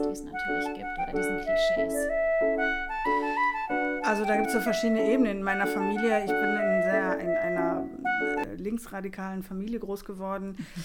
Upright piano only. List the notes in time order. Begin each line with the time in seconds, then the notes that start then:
0.48 D4 F#4 A4
1.12 D4 F#4 A4
1.76 C#4 E4 A4
2.41 C#4 E4 A4
3.05 D4 F#4 A4
3.69 D4 F#4 B4
4.33 C#4 E4 A4
4.98 C#4 E4 A4
5.63 D4 F#4 A4
6.27 D4 F#4 A4
6.92 C#4 E4 A4
7.56 C#4 E4 F#4
8.20 D4 F#4 A4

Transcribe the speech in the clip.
die es natürlich gibt oder diesen Klischees. Also da gibt es so verschiedene Ebenen. In meiner Familie, ich bin in, sehr, in einer äh, linksradikalen Familie groß geworden,